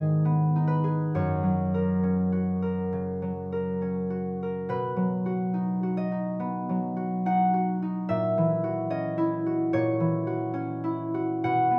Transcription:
harp
Already playing: G#2 D#3 B3 D#4 B4 D#5
0.00 G#4
0.25 B3
0.56 D#4
0.67 B4
0.84 G#4
1.15 F#2 C#5
1.43 F#3
1.74 A#4
2.03 C#4
2.32 F#4
2.62 A#4
2.93 C#3
3.22 F#3
3.52 A#4
3.82 C#4
4.10 F#4
4.43 A#4
4.69 B2 B4
4.96 F#3
5.26 F#4
5.54 D#4
5.83 F#4
5.97 D#5
6.12 D#4
6.40 B3
6.69 F#3
6.97 F#4
7.26 D#4 F#5
7.54 F#4
7.82 D#4
8.09 A#2 E5
8.38 E3
8.64 F#4
8.90 C#4 D#5
9.18 E4
9.46 F#4
9.73 A#2 C#5
10.00 E3
10.27 F#4
10.54 C#4
10.84 E4
11.14 F#4
11.44 B2 F#5
11.71 B3

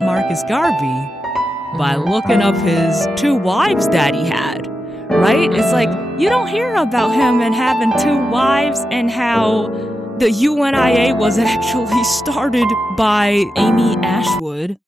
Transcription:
grand piano
Already playing: C3 B3 D4 E4 B4 E5
0.16 G5
0.64 A5
1.24 A#5
1.35 B5
2.07 G5
2.24 G2
2.29 F3 G3 A#4 F5
2.36 A#3
2.77 E5
3.01 D5
3.66 C3 G#3
3.71 A#3 D#4
3.77 E4
5.10 F2 D3 A3 A4 D5
5.14 G4
5.58 E5
6.27 G5
6.97 E3 C4 A4 A5
7.21 B5
7.67 A5
7.91 E2 E3 G3 D4 D5 G5
8.38 G4 E5
9.33 A2 G3 A#3 C#4
10.73 D2 C3 F3 C5
10.77 E3 E5
11.23 F5
11.45 A5
11.92 B5
12.62 C6
13.56 G2 D3 F3 B3 G5 B5
14.03 A5
14.27 B5

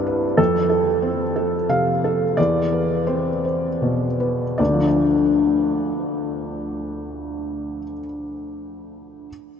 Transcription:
felt piano
Already playing: C2 G2 E4 B4 C5 D5
0.07 B4
0.37 F2 A4
0.70 A4
1.02 C4
1.36 A4
1.69 C3 F5
2.04 A4
2.37 E2 D5
2.72 B4
3.07 C4 C5
3.45 C5
3.82 B2
4.20 B4
4.58 D2 D5
4.66 D3
4.74 F3
4.81 D4
4.87 D5

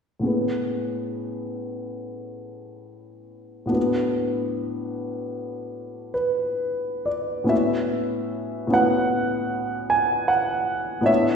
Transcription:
grand piano
0.20 A2 B3 C#4
0.25 G#4 B4
3.66 A2 B3 D4
3.71 F#4 B4
6.14 B4
7.06 D5
7.44 A2 B3 C#4 F#4
7.49 B4 E5
8.67 A2 B3 C#4
8.72 F#4 B4 F#5
9.90 G#5
10.28 F#5
11.01 A2 B3 D4 E4
11.06 C#5 E5

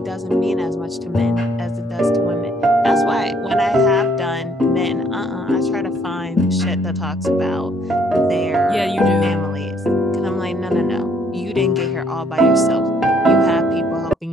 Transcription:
felt piano
Already playing: A#2 A#3 C#4 F#4 A#4 C#5
0.30 A#3 C#4 F#4
1.15 A#2
1.99 A#3 D4 G4 D5
2.63 F5
2.85 A#3 D4 G4 G5
3.51 F5
3.74 C3 G4 E5
4.60 C4 E4 G4
5.48 C4 E4 G4
6.37 F#2
7.25 A#3 C#4 F#4 C#5
7.90 F5
8.11 A#3 C#4 F#4 D#5
8.54 F5
8.98 G2 B4 G5
9.86 G3 B3 F4
10.70 G3 B3 F4
11.56 C3
12.38 G3 C4 E4 E5
13.02 G5
13.25 G3 C4 E4 E5

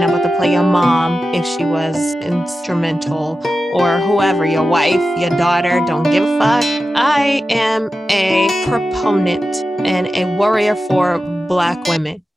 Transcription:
steel-string acoustic guitar
Already playing: G2 G4
0.08 F4
0.43 D4
0.82 D3 B3
1.22 G4
1.60 D4
1.94 G2 D4
2.31 B3
2.69 D4
3.06 D3
3.45 A#4
3.79 G4
4.18 G2 D4
4.57 B3
4.92 F4
5.30 D3 F4
5.70 B3
6.05 D4
6.43 D3 G3
6.61 A3
6.80 A3
7.17 A3
7.55 A3
7.92 A3
8.30 E4
8.49 F#4
8.66 D3 F#4
9.03 D4
9.42 F#4
9.78 A3 D4
10.16 F#4
10.53 F#4
10.90 D3 D4
11.65 B3
11.85 D4

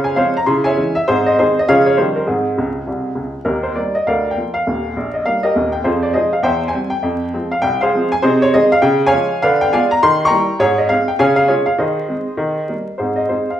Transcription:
upright piano
Already playing: C#3 F4 C5 C#5 F5
0.04 G#5
0.16 F3 G#3 C4 C5 C#5 F5
0.37 A#5
0.46 C#3 E4 C6
0.64 C#5 E5 G#5
0.77 E3 G#3 C#4
0.95 E5
1.08 G#2 C4 D#4 G#4 C5
1.26 D#5
1.39 D#3 G#3 C4 D#4 G#4 C5
1.59 D#5
1.69 C#3 F3 G#3 C#4 F4 G#4 C#5 F5
1.86 C#5
1.97 D#3 F3 G3 C#4 G4 C5
2.16 A#4
2.27 G#2 C4 D#4 G#4
2.58 C#2 C#3
2.87 C2 C3
3.15 C#2 C#3
3.45 D#2 D#4 G4 A#4
3.63 C5
3.75 G3 A#3 D#4 D5
3.95 D#5
4.07 D2 A#4 D5 F5
4.31 G5
4.36 F3 A#3 F4
4.54 F5
4.67 D#1 D#2
4.97 A#1
5.14 D#5
5.26 G3 A#3 D#4 F5
5.43 G4 A#4 D#5
5.55 D#1 D#2
5.72 G5
5.84 F2 F4 G#4 C5
6.03 D5
6.14 F3 G#3 D#4 G#4 C5 D#5
6.33 F5
6.43 E2 C5 E5 G5
6.68 G#5
6.73 G3 C4
6.90 G5
7.03 F2
7.33 F3 G#3 C4
7.51 F5
7.62 C2 G5
7.81 G#4 C5 F5
7.94 F3 G#3 C4
8.12 G#5
8.22 C3 D#4 G#4 C5
8.42 C#5
8.54 D#3 G#3 C4 G#4 C5 D#5
8.72 F5
8.82 C#3 G5
9.06 C#5 F5 G#5
9.13 F3 G#3 F4
9.42 D3 B4 D5 F5
9.61 G5
9.73 G#3 B3 F4 D5 F5 G#5
9.91 A#5
10.03 D#3 C6
10.25 G5 A#5 C#6
10.30 G3 A#3 E4
10.59 G#2 G#4 C#5
10.78 D#5
10.89 G#3 C4 D#4 F5
11.08 G5
11.19 C#3 C#5 F5 G#5
11.36 F5
11.48 G#3 C#4 F4 G#4 C#5
11.66 F5
11.78 D#3 G#4 C5 D#5
12.08 G#3 C4 D#4
12.37 D#3
12.68 G3 A#3 D#4
12.98 G#2 C4 D#4 G#4 C5
13.16 D#5
13.29 G#3 C4 D#4 G#4 C5
13.50 F5

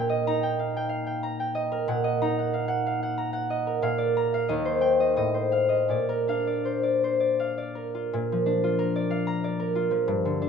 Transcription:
harp
Already playing: A#2 A#4 G5 A#5
0.09 D#5
0.27 D#4 A#5
0.43 G5
0.59 F5
0.77 G5
0.89 F5
1.06 G5
1.23 A#5
1.40 G5
1.55 D#5
1.72 A#4
1.88 A#2 F#5
2.04 D#5
2.22 D#4 A#5
2.39 F#5
2.54 F5
2.68 F#5
2.86 F5
3.03 F#5
3.18 A#5
3.33 F#5
3.50 D#5
3.67 A#4
3.82 A#2 F5
3.98 D5
4.17 A#5
4.34 F5
4.48 D#2 D#5
4.65 C5
4.81 G5
5.00 D#5
5.16 A2 D#5
5.34 C5
5.52 F5
5.69 D#5
5.89 A#2 D5
6.09 A#4
6.28 D4 F5
6.47 D5
6.65 C5
6.83 D5
7.04 C5
7.20 D5
7.40 F5
7.58 D5
7.75 A#4
7.95 F4
8.13 A#2
8.32 F3
8.46 D4
8.64 F4
8.79 A#4
8.96 D5
9.10 F5
9.27 A#5
9.44 D5
9.60 A#4
9.75 F4
9.91 F3
10.08 G2
10.25 D3
10.42 D4

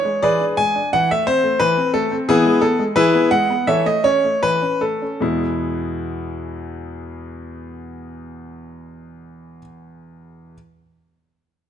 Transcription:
grand piano
Already playing: C#5
0.05 G#3
0.23 E3 G#4 B4 D5
0.41 D4
0.57 G#3 G#5
0.76 D4
0.93 E3 F#5
1.10 A3 E5
1.27 C4 C5
1.44 A3
1.60 E3 B4
1.77 C4
1.94 A3 A4
2.11 C4
2.29 E3 B3 E4 G#4
2.46 G#3
2.61 B3 A4
2.79 G#3
2.96 E3 E4 G#4 B4
3.14 B3
3.31 G#3 F#5
3.50 B3
3.67 E3 A4 C#5 E5
3.86 A3 D#5
4.04 C#4 C#5
4.25 A3
4.43 E3 B4
4.62 C#4
4.81 A3 A4
5.02 C#4
5.20 E2 B2 G#3 B3 E4

